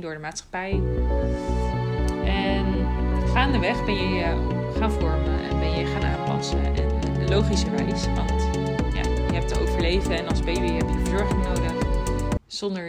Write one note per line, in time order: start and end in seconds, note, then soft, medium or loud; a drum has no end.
0.72 0.95 B1 medium
0.72 1.07 B2 medium
0.72 4.72 F#3 medium
0.72 4.72 B3 medium
0.72 4.72 D4 medium
0.72 1.07 D4 medium
0.72 1.07 F#4 medium
0.72 1.07 A4 medium
0.72 2.72 A4 medium
0.72 1.07 B4 medium
0.72 closed hi-hat medium
0.85 closed hi-hat soft
0.97 1.20 B1 medium
0.97 closed hi-hat medium
1.10 1.95 B2 medium
1.10 1.95 D4 medium
1.10 1.95 F#4 medium
1.10 1.95 A4 medium
1.10 1.95 C#5 medium
1.10 closed hi-hat soft
1.23 1.34 B1 medium
1.23 closed hi-hat medium
1.35 closed hi-hat soft
1.48 1.70 B1 medium
1.48 closed hi-hat medium
1.73 1.95 B1 medium
1.73 closed hi-hat medium
1.86 closed hi-hat soft
1.98 2.09 B1 medium
1.98 2.71 B2 medium
1.98 2.71 D4 medium
1.98 2.71 F#4 medium
1.98 2.71 A4 medium
1.98 2.71 D5 medium
1.98 closed hi-hat medium
2.11 closed hi-hat soft
2.23 2.35 B1 medium
2.23 closed hi-hat medium
2.36 closed hi-hat soft
2.49 2.71 B1 medium
2.49 closed hi-hat medium
2.61 closed hi-hat soft
2.74 2.96 B1 medium
2.74 3.09 B2 medium
2.74 3.09 D4 medium
2.74 3.09 F#4 medium
2.74 3.09 A4 medium
2.74 3.09 B4 medium
2.74 4.74 B4 medium
2.74 closed hi-hat medium
2.87 closed hi-hat soft
2.99 3.21 B1 medium
2.99 closed hi-hat medium
3.12 3.97 B2 medium
3.12 3.97 D4 medium
3.12 3.97 F#4 medium
3.12 3.97 A4 medium
3.12 3.97 C#5 medium
3.12 closed hi-hat soft
3.24 3.47 B1 medium
3.24 closed hi-hat medium
3.37 closed hi-hat soft
3.49 3.61 B1 medium
3.49 closed hi-hat medium
3.62 closed hi-hat soft
3.75 3.97 F#1 medium
3.75 closed hi-hat medium
3.87 closed hi-hat soft
4.00 4.22 F#1 medium
4.00 4.73 B2 medium
4.00 4.73 D4 medium
4.00 4.73 F#4 medium
4.00 4.73 A4 medium
4.00 4.73 D5 medium
4.00 closed hi-hat medium
4.13 closed hi-hat soft
4.25 4.47 B1 medium
4.25 closed hi-hat medium
4.38 closed hi-hat soft
4.50 4.73 B1 medium
4.50 closed hi-hat medium
4.63 closed hi-hat soft
4.75 4.98 C#2 medium
4.75 5.10 C#3 medium
4.75 6.75 F3 medium
4.75 6.75 G#3 medium
4.75 5.10 C#4 medium
4.75 6.75 C#4 medium
4.75 5.10 F4 medium
4.75 6.75 G#4 medium
4.75 5.10 G#4 medium
4.75 5.10 C#5 medium
4.75 closed hi-hat medium
4.88 closed hi-hat soft
5.01 5.23 C#2 medium
5.01 closed hi-hat medium
5.13 5.99 C#3 medium
5.13 5.99 C#4 medium
5.13 5.99 F4 medium
5.13 5.99 G#4 medium
5.13 5.99 D#5 medium
5.13 closed hi-hat soft
5.26 5.37 C#2 medium
5.26 closed hi-hat medium
5.39 closed hi-hat soft
5.51 5.74 C#2 medium
5.51 closed hi-hat medium
5.64 closed hi-hat soft
5.76 5.99 C#2 medium
5.76 closed hi-hat medium
5.89 closed hi-hat soft
6.02 6.13 C#2 medium
6.02 6.74 C#3 medium
6.02 6.74 C#4 medium
6.02 6.74 F4 medium
6.02 6.74 G#4 medium
6.02 6.74 F5 medium
6.02 closed hi-hat medium
6.14 closed hi-hat soft
6.27 6.38 C#2 medium
6.27 closed hi-hat medium
6.39 closed hi-hat soft
6.52 6.74 C#2 medium
6.52 closed hi-hat medium
6.65 closed hi-hat soft
6.77 7.00 C#2 medium
6.77 7.12 C#3 medium
6.77 8.77 F#3 medium
6.77 8.77 A3 medium
6.77 7.12 C#4 medium
6.77 8.77 C#4 medium
6.77 7.12 F#4 medium
6.77 7.12 A4 medium
6.77 10.77 A4 medium
6.77 7.12 C#5 medium
6.77 closed hi-hat medium
6.90 closed hi-hat soft
7.02 7.25 C#2 medium
7.02 closed hi-hat medium
7.15 8.00 C#3 medium
7.15 8.00 C#4 medium
7.15 8.00 F#4 medium
7.15 8.00 A4 medium
7.15 8.00 E5 medium
7.15 closed hi-hat soft
7.28 7.50 C#2 loud
7.28 closed hi-hat medium
7.40 closed hi-hat soft
7.53 7.64 C#2 medium
7.53 closed hi-hat medium
7.66 closed hi-hat soft
7.78 8.00 A1 medium
7.78 closed hi-hat medium
7.91 closed hi-hat soft
8.03 8.26 A1 medium
8.03 closed hi-hat medium
8.16 closed hi-hat soft
8.29 8.51 C#2 medium
8.29 closed hi-hat medium
8.41 closed hi-hat soft
8.54 8.76 C#2 medium
8.54 8.76 C#4 medium
8.54 8.76 F#4 medium
8.54 8.76 A4 medium
8.54 8.76 E5 medium
8.54 closed hi-hat medium
8.66 closed hi-hat soft
8.79 9.01 B1 medium
8.79 9.14 B2 medium
8.79 12.37 F#3 medium
8.79 12.37 B3 medium
8.79 9.14 D4 medium
8.79 12.37 D4 medium
8.79 9.14 F#4 medium
8.79 9.14 A4 medium
8.79 9.14 B4 medium
8.79 kick loud
8.79 closed hi-hat medium
8.92 closed hi-hat soft
9.04 9.26 B1 medium
9.04 closed hi-hat medium
9.17 10.02 B2 medium
9.17 10.02 D4 medium
9.17 10.02 F#4 medium
9.17 10.02 A4 medium
9.17 10.02 C#5 medium
9.17 closed hi-hat soft
9.29 9.41 B1 medium
9.29 kick loud
9.29 closed hi-hat medium
9.42 closed hi-hat soft
9.55 9.77 B1 medium
9.55 closed hi-hat medium
9.67 closed hi-hat soft
9.80 10.02 B1 medium
9.80 kick loud
9.80 closed hi-hat medium
9.93 closed hi-hat soft
10.05 10.16 B1 medium
10.05 10.78 B2 medium
10.05 10.78 D4 medium
10.05 10.78 F#4 medium
10.05 10.78 A4 medium
10.05 10.78 D5 medium
10.05 closed hi-hat medium
10.18 closed hi-hat soft
10.30 10.41 B1 medium
10.30 kick loud
10.30 closed hi-hat medium
10.43 closed hi-hat soft
10.55 10.78 B1 medium
10.55 closed hi-hat medium
10.68 closed hi-hat soft
10.81 11.03 B1 medium
10.81 11.15 B2 medium
10.81 11.15 D4 medium
10.81 11.15 F#4 medium
10.81 11.15 A4 medium
10.81 11.15 B4 medium
10.81 12.37 B4 medium
10.81 kick loud
10.81 closed hi-hat medium
10.93 closed hi-hat soft
11.06 11.28 B1 loud
11.06 closed hi-hat medium
11.18 12.04 B2 medium
11.18 12.04 D4 medium
11.18 12.04 F#4 medium
11.18 12.04 A4 medium
11.18 12.04 C#5 medium
11.18 closed hi-hat soft
11.31 11.53 B1 loud
11.31 kick loud
11.31 closed hi-hat medium
11.44 closed hi-hat soft
11.56 11.67 B1 medium
11.56 closed hi-hat medium
11.69 closed hi-hat soft
11.81 12.04 F#1 medium
11.81 kick loud
11.81 closed hi-hat medium
11.94 closed hi-hat soft
12.07 12.29 F#1 medium
12.07 12.37 B2 medium
12.07 12.37 D4 medium
12.07 12.37 F#4 medium
12.07 12.37 A4 medium
12.07 12.37 D5 medium
12.07 closed hi-hat medium
12.19 closed hi-hat soft
12.32 12.37 B1 medium
12.32 kick loud
12.32 closed hi-hat medium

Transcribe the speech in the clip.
door de maatschappij. En gaandeweg ben je je gaan vormen en ben je gaan aanpassen. En logischerwijs, want ja, je hebt te overleven en als baby heb je verzorging nodig. Zonder